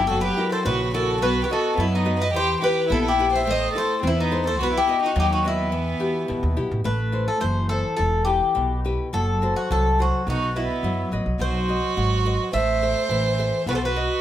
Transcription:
0.07 upright bass F#1, nylon-string guitar F#3, violin F#4, bouzouki A4
0.21 violin G4, bouzouki B4
0.37 nylon-string guitar E4 F#4 A#4
0.52 violin A4, bouzouki C5
0.65 upright bass A#1, nylon-string guitar C#3, violin F#4, bouzouki B4
0.94 nylon-string guitar E4 F#4 A#4, violin F#4, bouzouki A4
1.22 upright bass B1, nylon-string guitar B3, violin F#4, bouzouki B4
1.43 violin G4, bouzouki B4
1.49 violin F#4, nylon-string guitar F#4 B4 D#5, bouzouki A4
1.77 upright bass F#2, nylon-string guitar F#3, violin B3, bouzouki E4
1.92 violin B3, bouzouki D#4
2.05 nylon-string guitar F#4 B4 D#5
2.19 violin B4, bouzouki D#5
2.34 upright bass E2, nylon-string guitar E3, violin G4, bouzouki C5
2.61 nylon-string guitar E4 G4 B4, violin G4, bouzouki B4
2.88 upright bass A#1, nylon-string guitar B3, violin E4, bouzouki A4
3.03 violin E4
3.08 bouzouki G4
3.19 nylon-string guitar E4 G4 B4
3.32 violin C5, bouzouki E5
3.46 upright bass A1, nylon-string guitar A3, violin C5
3.51 bouzouki D#5
3.74 nylon-string guitar E4 A4 C5, violin A4
3.78 bouzouki C5
4.02 upright bass E2, nylon-string guitar E3, violin C4
4.07 bouzouki E4
4.18 violin B3, bouzouki D#4
4.31 nylon-string guitar E4 A4 C5
4.46 violin A4, bouzouki C5
4.59 upright bass B1, nylon-string guitar B3, violin F#4
4.63 bouzouki B4
4.74 violin E4, bouzouki G4
4.87 nylon-string guitar F#4 B4 D#5
5.02 violin D#4, bouzouki F#4
5.16 upright bass D#2, nylon-string guitar F#3, violin D#4
5.20 bouzouki G4
5.32 violin D#4, bouzouki F#4
5.44 violin B3, bouzouki E4, nylon-string guitar F#4 B4 D#5
5.72 upright bass E2, nylon-string guitar E3
6.00 nylon-string guitar E4 F#4 G4
6.28 upright bass E2, nylon-string guitar B2
6.43 upright bass D#2
6.57 upright bass B1, nylon-string guitar E4 F#4 G4
6.71 upright bass A1
6.84 upright bass A1, nylon-string guitar A3, bouzouki B4
7.12 nylon-string guitar E4 A4 C5
7.28 bouzouki A4
7.40 upright bass F#1, nylon-string guitar E3, bouzouki C5
7.69 nylon-string guitar E4 A4 C5, bouzouki A4
7.97 upright bass E1, nylon-string guitar E3, bouzouki A4
8.25 nylon-string guitar E4 G4 B4, bouzouki G4
8.55 upright bass B1, nylon-string guitar B2
8.85 nylon-string guitar E4 G4 B4
9.13 upright bass F#1, nylon-string guitar F#3, bouzouki A4
9.42 nylon-string guitar F#4 A4 C5
9.56 bouzouki F#4
9.70 upright bass C2, nylon-string guitar F#3, bouzouki A4
9.99 nylon-string guitar F#4 A4 C5, bouzouki F#4
10.27 upright bass B1, nylon-string guitar B3, violin D#4, bouzouki F#4
10.56 violin B3, bouzouki E4, nylon-string guitar F#4 B4 D#5
10.83 upright bass F#2, nylon-string guitar F#3
11.11 upright bass A1, nylon-string guitar F#4 B4 D#5
11.26 upright bass B1
11.39 upright bass B1, nylon-string guitar F#3, violin F#4, bouzouki C5
11.68 nylon-string guitar F#4 D#5
11.97 upright bass G#1, nylon-string guitar F#3
12.25 nylon-string guitar F#4 B4 D#5
12.53 upright bass A1, nylon-string guitar A3, violin C5, bouzouki E5
12.82 nylon-string guitar A4 C5 E5
13.09 upright bass A1, nylon-string guitar E3
13.39 nylon-string guitar A4 C5 E5
13.66 upright bass B1, nylon-string guitar B3, violin F#4, bouzouki B4
13.74 violin A4, bouzouki C5
13.85 violin F#4, bouzouki B4
13.96 nylon-string guitar F#4 B4 D#5

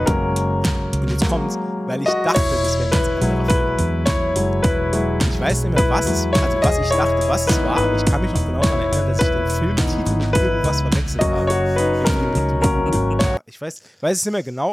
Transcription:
0.06 fingered electric bass F#1, grand piano F#3 G#3 A#3 C#4 A#4, kick, closed hi-hat
0.36 closed hi-hat
0.65 kick, snare, closed hi-hat
0.93 fingered electric bass C#2, closed hi-hat
1.08 snare
1.21 grand piano F#3 G#3 A#3, kick, snare
2.06 grand piano F#4 D#5
2.34 fingered electric bass E1, grand piano E4 C#5, kick, open hi-hat, crash
2.64 open hi-hat
2.92 grand piano E4 B4, kick, snare, open hi-hat
3.21 fingered electric bass B1, grand piano F#3 G#3 E4, open hi-hat
3.48 grand piano E4 B4, kick, open hi-hat
3.78 fingered electric bass E2, floor tom, open hi-hat
4.06 grand piano E4 C#5, kick, snare, open hi-hat
4.35 fingered electric bass F#1, grand piano F#3 G#3 E4, open hi-hat
4.62 fingered electric bass E1, grand piano E4 B4, kick, open hi-hat
4.92 grand piano F#3 G#3 E4, open hi-hat
5.21 kick, snare, open hi-hat
5.49 fingered electric bass B1, open hi-hat
5.76 grand piano E4 B4, kick, open hi-hat
6.06 fingered electric bass E2, grand piano F#3 G#3 E4, floor tom, open hi-hat
6.33 grand piano E4 C#5, kick, snare, open hi-hat
6.62 fingered electric bass E1, grand piano G#4 D#5, kick, open hi-hat
6.91 grand piano E4 C#5, open hi-hat
7.21 open hi-hat
7.47 grand piano E3 B3 D#4 E4 B4, kick, snare, open hi-hat
7.76 fingered electric bass G#1, grand piano D#4 B4, open hi-hat
8.07 kick, open hi-hat
8.35 fingered electric bass E1, floor tom, open hi-hat
8.62 grand piano E4 C#5, kick, snare, open hi-hat
8.92 fingered electric bass F#1, open hi-hat
9.19 fingered electric bass E1, grand piano E4 B4, kick, open hi-hat
9.50 open hi-hat
9.78 grand piano E3 B3 D#4, kick, snare, open hi-hat
10.06 fingered electric bass G#1, open hi-hat
10.21 snare
10.33 grand piano E4 B4, kick, open hi-hat
10.63 fingered electric bass C#2, floor tom, open hi-hat
10.92 kick, snare, open hi-hat
11.19 fingered electric bass F#1, grand piano F#3 A#3 C#4 F#4 D#5, kick, open hi-hat
11.47 grand piano F#4 C#5, open hi-hat
11.76 grand piano D#4 B4, open hi-hat
12.04 grand piano C#4 A#4, kick, snare, open hi-hat
12.35 fingered electric bass C#2, open hi-hat
12.62 grand piano F#3 A#3 C#4 A#4, kick, open hi-hat
12.92 fingered electric bass G#1, floor tom, open hi-hat
13.19 grand piano F#4 C#5, kick, snare, open hi-hat

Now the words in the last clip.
und jetzt kommt's, weil ich dachte, das wäre ein ganz anderer Film. Ich weiß nicht mehr, was es, also was ich dachte, was es war, aber ich kann mich noch genau daran erinnern, dass ich den Filmtitel mit irgendwas verwechselt habe. Irgendwie mit, ich weiß, weiß es nicht mehr genau.